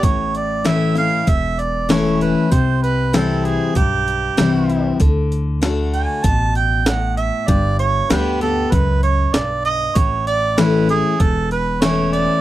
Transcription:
<<
  \new Staff \with { instrumentName = "Harmonica" } { \time 4/4 \key a \mixolydian \tempo 4 = 97 cis''8 d''8 e''8 f''8 e''8 d''8 cis''8 b'8 | c''8 b'8 a'8 gis'8 g'2 | r4. gis''8 a''8 g''8 fis''8 e''8 | d''8 cis''8 b'8 a'8 b'8 cis''8 d''8 ees''8 |
cis''8 d''8 b'8 gis'8 a'8 b'8 cis''8 d''8 | }
  \new Staff \with { instrumentName = "Steel-string acoustic guitar" } { \time 4/4 \key a \mixolydian << { r4 <e a cis' e'>8 <cis' e'>8 r4 <e a cis' e'>4 | r4 <e g c' e'>4 r4 <e g c' e'>4 | r4 <d a d' fis'>4 r2 | r4 <d g b g'>8 <b g'>8 r2 |
r4 <e a cis' e'>8 <cis' e'>8 r4 <e a cis' e'>4 | } \\ { a,2 e,2 | c2 g,2 | d2 b,4 a,4 | g,2 fis,4 g,4 |
a,2 e,2 | } >> }
  \new Staff \with { instrumentName = "Upright bass" } { \clef bass \time 4/4 \key a \mixolydian a,,2 e,,2 | c,2 b,,4 c,4 | d,2 a,,2 | g,,4 d,4 cis,4 b,,4 |
a,,2 e,,2 | }
  \new DrumStaff \with { instrumentName = "Drums" } \drummode { \time 4/4 <hh bd>8 hh8 <hh sn>8 hh8 <hh bd>8 hh8 <hh sn>8 hh8 | <hh bd>8 hh8 <hh sn>8 hh8 <hh bd>8 hh8 <hh sn>8 hh8 | <hh bd>8 hh8 <hh sn>8 hh8 <hh bd>8 hh8 <hh sn>8 hh8 | <hh bd>8 hh8 <hh sn>8 hh8 <hh bd>8 hh8 <hh sn>8 hh8 |
<hh bd>8 hh8 <hh sn>8 hh8 <hh bd>8 hh8 <hh sn>8 hh8 | }
>>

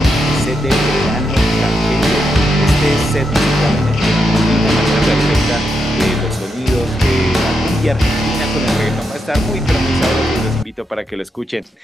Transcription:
<<
  \new Staff \with { instrumentName = "Tonewheel organ" } { \time 4/4 \key d \minor \tempo 4 = 90 <d' a' e''>2 <a e'>4 <d' e''>4~ | <d' e''>2 <a e'>4 <d' e''>4 | r1 | r1 | }
  \new Staff \with { instrumentName = "Distorted electric guitar" } { \clef bass \time 4/4 \key d \minor <d, a, d>8 <d, a,>8 <g, d g>8 <d, a,>8 <a, e a>4 <d, a, d>8 <g, d g>8 | <d, a, d>8 <d, a,>8 <g, d g>8 <d, a,>8 <a, e a>4 <d, a, d>8 <g, d g>8 | <d, a, d>4 <d, a,>8 r8 <d, a,>8 <f, c f>8 <ees, bes, ees>8 <d, a,>8 | <d, a, d>4 <d, a,>8 r8 <d, a,>8 <f, c f>8 <ees, bes, ees>8 <d, a,>8 | }
  \new Staff \with { instrumentName = "Overdriven electric guitar" } { \clef bass \time 4/4 \key d \minor <d, a, d>8 <d, a,>8 <g, d g>8 <d, a,>8 <a, e a>4 <d, a, d>8 <g, d g>8 | <d, a, d>8 <d, a,>8 <g, d g>8 <d, a,>8 <a, e a>4 <d, a, d>8 <g, d g>8 | <d, a, d>4 <d, a,>8 r8 <d, a,>8 <f, c f>8 <ees, bes, ees>8 <d, a,>8 | <d, a, d>4 <d, a,>8 r8 <d, a,>8 <f, c f>8 <ees, bes, ees>8 <d, a,>8 | }
  \new Staff \with { instrumentName = "Overdriven electric guitar" } { \clef bass \time 4/4 \key d \minor <d, a, d>8 <d, a,>8 <g, d g>8 <d, a,>8 <a, e a>4 <d, a, d>8 <g, d g>8 | <d, a, d>8 <d, a,>8 <g, d g>8 <d, a,>8 <a, e a>4 <d, a, d>8 <g, d g>8 | r1 | r1 | }
  \new Staff \with { instrumentName = "Fingered electric bass" } { \clef bass \time 4/4 \key d \minor d,,8 d,,8 g,,8 d,,8 a,,4 d,,8 g,,8 | d,,8 d,,8 g,,8 d,,8 a,,4 d,,8 g,,8 | d,,4 d,,8 r8 d,,8 f,,8 ees,,8 d,,8 | d,,4 d,,8 r8 d,,8 f,,8 ees,,8 d,,8 | }
  \new DrumStaff \with { instrumentName = "Drums" } \drummode { \time 4/4 <hho bd>4 <hho sn>4 <hho bd>4 <hho sn>8 <bd sn>8 | <hho bd>4 <hho sn>4 sn8 sn8 sn16 sn16 sn16 sn16 | <cymc bd>8 hho8 <hho sn>8 hho8 <hho bd>16 sn16 <hho bd>8 <hho sn>8 hho8 | <hho bd>8 hho8 <hho sn>8 hho8 <hho bd>8 <hho bd>8 <hho sn>8 hho8 | }
>>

